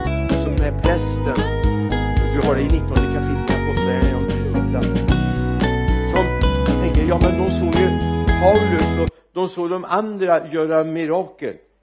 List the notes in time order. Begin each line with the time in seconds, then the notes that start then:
Already playing: C#3 C#4 E4 G#4 B4
0.05 C#2 E4, closed hi-hat
0.17 closed hi-hat
0.30 C#2 C#4 E4 G#4 B4, snare, clap, closed hi-hat
0.57 G1, kick, closed hi-hat
0.83 G#1 G#2 G#3 B3 D#4 G#4 A#4 B4 A#5, kick, closed hi-hat
1.11 closed hi-hat
1.23 B3 D#4 A#4
1.36 G#1 B3 D#4 G#4 A#4, snare, clap, closed hi-hat
1.63 G#2 G#3 B3 D#4 A#4, kick, closed hi-hat
1.89 G#1 B3 D#4 G#4 A#4, closed hi-hat
2.16 G#1 G#3 B3 D#4 A#4, kick, closed hi-hat
2.30 closed hi-hat
2.42 A#1 G#3 B3 D#4 G#4 A#4, snare, clap, closed hi-hat
2.70 F1, kick, closed hi-hat
2.95 F#1 F#3 A#3 C#4 F#4 A#4, kick, closed hi-hat
3.09 snare
3.23 closed hi-hat
3.35 C#4 F#4 A#4
3.48 F#1 A#3 C#4 F#4 G#4 A#4, snare, clap, closed hi-hat
3.75 F#2 F#3 C#4 F#4 A#4, closed hi-hat
4.01 F#1 A#3 C#4 F#4 A#4, kick, snare
4.28 F#1 F#3 C#4 F#4 A#4, snare
4.54 G#1 F#3 A#3 C#4 F#4 A#4
4.82 A#1, snare
4.95 snare
5.07 B1 B2 D#3 F#3 B3 C#4 D#4 F#4 B4, kick, crash
5.12 F#4
5.35 B1 F#3 C#4 D#4 B4, closed hi-hat
5.61 B1 B3 C#4 D#4 F#4 A4, snare, clap, closed hi-hat
5.87 B1 F#3 C#4 D#4 B4, kick, closed hi-hat
6.14 B1 B3 C#4 D#4 F#4 B4, closed hi-hat
6.41 C#2 F#3 C#4 D#4 B4, kick, closed hi-hat
6.55 closed hi-hat
6.67 B1 F#3 B3 C#4 D#4 G#4 B4, snare, clap, closed hi-hat
6.94 D#2 F#3 C#4 D#4 B4, kick, closed hi-hat
7.07 closed hi-hat
7.20 E2 E3 G#3 B3 E4 G#4, kick, closed hi-hat
7.47 E2 G#3 B3 E4 G#4, closed hi-hat
7.73 E2 G#3 B3 E4 G#4, snare, clap, closed hi-hat
8.00 E2 G#3 B3 E4 G#4, closed hi-hat
8.26 E2 G#3 B3 E4 G#4, kick, closed hi-hat
8.53 F#2 G#3 B3 E4 G#4, closed hi-hat
8.79 E2 G#3 B3 E4 G#4, snare, clap, closed hi-hat
9.06 G#3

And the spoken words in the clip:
som den här prästen du har det i 19 kapitlet i apostlagärningarna om du vill titta. Som tänker ja men de såg ju Paulus och de såg de andra göra mirakel.